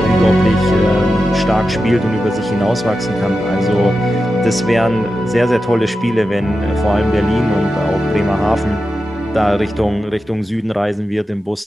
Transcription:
Already playing: F#1 F#2 F#3 B3 C#4 F#4 B4 C#5 F#5 B5
0.04 C#3
0.69 C#4 E4 F#4 B4 C#5 E5
1.04 B4
1.39 C#4
1.72 B1 B2 F#3 A3 D4 F#4 A4 B4 D5 F#5 A5
2.11 F#3
2.47 F#4
2.82 B3 F#4 A4 F#5
3.21 B4
3.57 A3
3.95 B1 B2
4.34 F#3
4.52 B5
4.73 F#4
5.13 B3 F#4 A4 B5
5.56 B4
5.99 A3
6.39 D2 D3 F#3 D4 E4 F#4 A4 D5 E5 F#5 A5
6.48 D3 A3
6.55 D4 E4
6.62 F#4
6.69 A4 E5
6.76 F#5

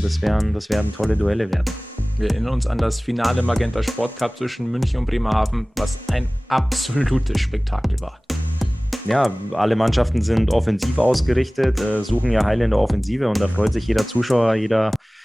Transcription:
Already playing: D#2
0.27 D#2, kick
0.40 closed hi-hat
0.72 D2, cross-stick, snare
1.04 D#2, kick, closed hi-hat
1.53 kick
1.67 cross-stick, snare, closed hi-hat
1.98 G#1
2.30 A#1, kick, closed hi-hat
2.79 A#1, kick
2.93 closed hi-hat
3.25 F2, cross-stick, snare
3.56 A#1, kick, closed hi-hat
3.88 cross-stick, snare
4.19 closed hi-hat
4.83 F1, kick, closed hi-hat
5.32 F1, kick
5.46 closed hi-hat
5.77 F1, cross-stick, snare
6.09 F1, kick, closed hi-hat
6.58 kick
6.72 cross-stick, snare, closed hi-hat
7.04 G1
7.35 G#1, kick, closed hi-hat
7.84 G#1, kick
7.98 closed hi-hat
8.30 D#2, cross-stick, snare
8.61 G#1, kick, closed hi-hat
8.93 cross-stick, snare
9.11 cross-stick
9.25 closed hi-hat
9.88 D#2, kick, closed hi-hat
10.37 D#2, kick
10.51 closed hi-hat
10.82 D2, cross-stick, snare
11.14 D#2, kick, closed hi-hat
11.64 kick
11.77 cross-stick, snare, closed hi-hat
12.09 G#1
12.40 A#1, kick, closed hi-hat
12.90 A#1, kick
13.04 closed hi-hat
13.35 F2, cross-stick, snare
13.67 A#1, kick, closed hi-hat
13.98 cross-stick, snare
14.30 closed hi-hat

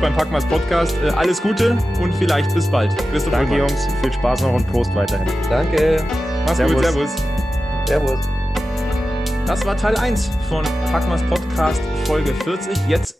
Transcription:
Already playing: B1 B3 A4 C#5 D5 A5
0.05 muted conga
0.19 kick, cross-stick, open hi-hat, high conga, cabasa
0.40 cabasa
0.50 G1 G3 F4, kick
0.55 A4 A#4, cabasa
0.89 open hi-hat, cabasa
1.09 muted conga, high conga, low conga, cabasa
1.24 cross-stick, cabasa
1.44 high conga
1.58 G2, open hi-hat, low conga, cabasa
1.79 kick, muted conga, high conga, cabasa
1.94 kick, cabasa
2.14 low conga
2.29 open hi-hat, cabasa
2.50 cabasa
2.65 cabasa
2.96 F#1 G3 F4 A4 A#4, kick, cross-stick, open hi-hat, high conga, cabasa
3.20 cabasa
3.30 F#3 E4, kick
3.34 A4 G#5, cabasa
3.69 open hi-hat, cabasa
3.88 muted conga, high conga, low conga, cabasa
4.04 cross-stick, cabasa
4.23 high conga
4.38 F#2, open hi-hat, low conga, cabasa
4.58 kick, muted conga, high conga, cabasa
4.73 kick, cabasa
4.93 low conga
5.08 A1, open hi-hat, muted conga, cabasa
5.26 F#3 E4 G#4 A4, cabasa
5.41 F#3 E4 A4 G#5, cabasa
5.64 muted conga
5.78 E1, kick, cross-stick, open hi-hat, high conga, cabasa
5.98 cabasa
6.09 B1 B3 A4, kick
6.13 C#5 D5, cabasa
6.48 open hi-hat, cabasa
6.68 muted conga, high conga, low conga, cabasa
6.83 cross-stick, cabasa
7.03 high conga
7.17 F#1, open hi-hat, low conga, cabasa
7.38 kick, muted conga, high conga, cabasa
7.52 kick, cabasa
7.72 low conga
7.87 open hi-hat, cabasa
8.08 cabasa
8.22 cabasa
8.55 B3 A4 C#5 D5, kick, cross-stick, open hi-hat, high conga, cabasa
8.77 cabasa
8.88 B3 A4, kick
8.92 C#5 D5, cabasa
9.26 open hi-hat, cabasa
9.46 muted conga, high conga, low conga, cabasa
9.61 cross-stick, cabasa
9.82 high conga
9.96 F#1, open hi-hat, low conga, cabasa
10.16 kick, muted conga, high conga, cabasa
10.31 kick, cabasa
10.51 low conga
10.64 B1 B3 A4 C#5 D5, open hi-hat, muted conga, cabasa
10.82 B3 A4
10.87 C#5 D5, cabasa
11.02 cabasa
11.20 muted conga
11.35 kick, cross-stick, open hi-hat, high conga, cabasa
11.56 cabasa
11.67 G3 F4, kick
11.71 G1 A4 A#4, cabasa
12.05 open hi-hat, cabasa
12.25 muted conga, high conga, low conga, cabasa
12.40 cross-stick, cabasa
12.60 high conga
12.75 G2, open hi-hat, low conga, cabasa
12.95 kick, muted conga, high conga, cabasa

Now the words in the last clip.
beim Packmas Podcast. Äh, alles Gute und vielleicht bis bald. Christoph Danke, Ullmann. Jungs. Viel Spaß noch und Prost weiterhin. Danke. Mach's servus. gut. Servus. Servus. Das war Teil 1 von Packmas Podcast Folge 40. Jetzt